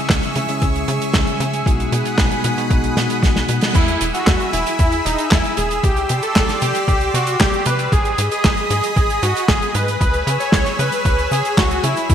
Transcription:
Already playing: C#3 G#3 C#4 E4 G#4 E5 C#6 E6
0.09 C#2, kick, snare, clap, closed hi-hat
0.23 closed hi-hat
0.35 C#3 G#3 C#4 E4 G#4, closed hi-hat
0.49 C#3 G#3 C#4 E4 G#4, closed hi-hat
0.62 C#2, kick, closed hi-hat
0.76 closed hi-hat
0.88 C#3, closed hi-hat
1.02 closed hi-hat
1.13 C#2, kick, snare, clap, closed hi-hat
1.27 closed hi-hat
1.40 C#3, closed hi-hat
1.53 closed hi-hat
1.66 B1 B2 G#3 B3 D#4 F#4 F#5 B5 D#6, kick, closed hi-hat
1.80 closed hi-hat
1.92 B2, closed hi-hat
2.05 closed hi-hat
2.18 B1, kick, snare, clap, closed hi-hat
2.31 closed hi-hat
2.44 B2 G#3 B3 D#4 F#4, closed hi-hat
2.57 B2 G#3 B3 D#4 F#4, closed hi-hat
2.70 B1, kick, closed hi-hat
2.84 closed hi-hat
2.97 B2, snare, closed hi-hat
3.10 closed hi-hat
3.23 B1, kick, snare, closed hi-hat
3.36 snare, closed hi-hat
3.48 B2, closed hi-hat
3.61 snare, closed hi-hat
3.75 E2 E4 G#4 E5 B5 E6, kick, closed hi-hat, crash, cabasa
3.88 closed hi-hat, cabasa
4.01 E1, closed hi-hat, cabasa
4.14 F#4, closed hi-hat, cabasa
4.27 E2, kick, snare, clap, closed hi-hat, cabasa
4.40 closed hi-hat, cabasa
4.53 E1 E4, closed hi-hat, cabasa
4.66 closed hi-hat, cabasa
4.79 E2 E4, kick, closed hi-hat, cabasa
4.92 closed hi-hat, cabasa
5.05 E1 D#4, closed hi-hat, cabasa
5.18 closed hi-hat, cabasa
5.31 E2 E4, kick, snare, clap, closed hi-hat, cabasa
5.44 closed hi-hat, cabasa
5.57 E1 G#4, closed hi-hat, cabasa
5.70 closed hi-hat, cabasa
5.84 C2 G4 D5 C6, kick, closed hi-hat, cabasa
5.96 closed hi-hat, cabasa
6.09 C3, closed hi-hat, cabasa
6.22 A4, closed hi-hat, cabasa
6.36 C2, kick, snare, clap, closed hi-hat, cabasa
6.49 snare, closed hi-hat, cabasa
6.61 C3 G4, closed hi-hat, cabasa
6.75 closed hi-hat, cabasa
6.88 C2 G4, kick, closed hi-hat, cabasa
7.01 closed hi-hat, cabasa
7.14 C3 F#4, closed hi-hat, cabasa
7.27 closed hi-hat, cabasa
7.40 C2 G4, kick, snare, clap, closed hi-hat, cabasa
7.53 closed hi-hat, cabasa
7.66 C3 B4, closed hi-hat, cabasa
7.79 closed hi-hat, cabasa
7.92 G#1 G#4 D#5 B5 D#6, kick, closed hi-hat, cabasa
8.05 closed hi-hat, cabasa
8.18 G#2, closed hi-hat, cabasa
8.31 G#4, closed hi-hat, cabasa
8.44 G#1, kick, snare, clap, closed hi-hat, cabasa
8.57 closed hi-hat, cabasa
8.70 G#2 G#4, closed hi-hat, cabasa
8.84 closed hi-hat, cabasa
8.96 G#1 G#4, kick, closed hi-hat, cabasa
9.10 closed hi-hat, cabasa
9.23 G#2 F#4, closed hi-hat, cabasa
9.36 closed hi-hat, cabasa
9.48 G#1 G#4, kick, snare, clap, closed hi-hat, cabasa
9.62 closed hi-hat, cabasa
9.75 G#2 B4, closed hi-hat, cabasa
9.88 closed hi-hat, cabasa
10.01 C#2 B4 C#5 B5 E6, kick, closed hi-hat, cabasa
10.14 closed hi-hat, cabasa
10.27 C#3, closed hi-hat, cabasa
10.40 C#5, closed hi-hat, cabasa
10.52 C#2, kick, snare, clap, closed hi-hat, cabasa
10.66 snare, closed hi-hat, cabasa
10.79 C#3 B4, closed hi-hat, cabasa
10.92 closed hi-hat, cabasa
11.05 C#2 B4, kick, closed hi-hat, cabasa
11.19 closed hi-hat, cabasa
11.31 C#3 G#4, closed hi-hat, cabasa
11.45 closed hi-hat, cabasa
11.57 C#2 F#4, kick, snare, clap, closed hi-hat, cabasa
11.71 closed hi-hat, cabasa
11.84 C#3 E4, closed hi-hat, cabasa
11.96 closed hi-hat, cabasa
12.10 E2 G#3 B3 E4 G#4 E5 B5, kick, closed hi-hat, cabasa

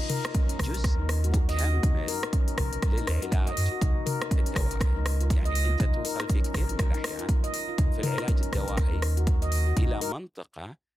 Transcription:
0.10 A#4, open hi-hat, mid tom
0.25 cross-stick, closed hi-hat
0.34 C#4, kick, closed hi-hat
0.49 closed hi-hat
0.59 A#1 A#4, kick, cross-stick, open hi-hat, mid tom
0.74 closed hi-hat
0.84 D#2, kick, cross-stick, closed hi-hat
0.99 D#4
1.09 cross-stick, open hi-hat
1.24 F#4, closed hi-hat
1.34 kick, closed hi-hat
1.49 D#5, closed hi-hat
1.59 open hi-hat
1.74 F#4
1.83 D#2 D#4, kick, closed hi-hat, mid tom
2.08 A#4, open hi-hat
2.23 cross-stick, closed hi-hat
2.33 C#4, kick, closed hi-hat
2.48 closed hi-hat
2.58 A#1 A#4, kick, cross-stick, open hi-hat, mid tom
2.73 closed hi-hat
2.82 A#4, kick, cross-stick, closed hi-hat
2.98 D#4, closed hi-hat
3.07 D#2, cross-stick, open hi-hat
3.22 F#4, closed hi-hat
3.32 kick, closed hi-hat
3.47 D#5, closed hi-hat
3.57 F#2, open hi-hat
3.72 F#4
3.81 C#2 D#4, kick, closed hi-hat, mid tom
4.06 A#4, open hi-hat, mid tom
4.22 cross-stick, closed hi-hat
4.31 C#4, kick, closed hi-hat
4.46 closed hi-hat
4.56 G#1 A#4, kick, cross-stick, open hi-hat, mid tom
4.71 closed hi-hat
4.81 C#2 A#4, kick, cross-stick, closed hi-hat
4.96 D#4
5.06 cross-stick, open hi-hat
5.21 F4, closed hi-hat
5.30 kick, closed hi-hat
5.45 D#5, closed hi-hat
5.55 open hi-hat
5.70 F4
5.80 C#2 D#4, kick, closed hi-hat, mid tom
6.05 A#4, open hi-hat
6.20 cross-stick, closed hi-hat
6.29 C#4, kick, closed hi-hat
6.44 closed hi-hat
6.54 G#1 A#4, kick, cross-stick, open hi-hat, mid tom
6.69 closed hi-hat
6.79 C#2 A#4, kick, cross-stick, closed hi-hat
6.94 D#4, closed hi-hat
7.04 cross-stick, open hi-hat
7.19 F4, closed hi-hat
7.29 kick, closed hi-hat
7.44 D#5, closed hi-hat
7.54 open hi-hat
7.68 F4
7.78 D#2 D#4, kick, closed hi-hat, mid tom
8.03 A#4, open hi-hat, mid tom
8.18 cross-stick, closed hi-hat
8.28 C#4, kick, closed hi-hat
8.43 closed hi-hat
8.53 A#1 A#4, kick, cross-stick, open hi-hat, mid tom
8.68 closed hi-hat
8.77 D#2 A#4, kick, cross-stick, closed hi-hat
8.92 D#4
9.02 cross-stick, open hi-hat
9.17 F#4, closed hi-hat
9.27 kick, closed hi-hat
9.42 D#5, closed hi-hat
9.52 open hi-hat
9.67 F#4
9.77 D#2 D#4, kick, closed hi-hat, mid tom
10.01 A#4, open hi-hat

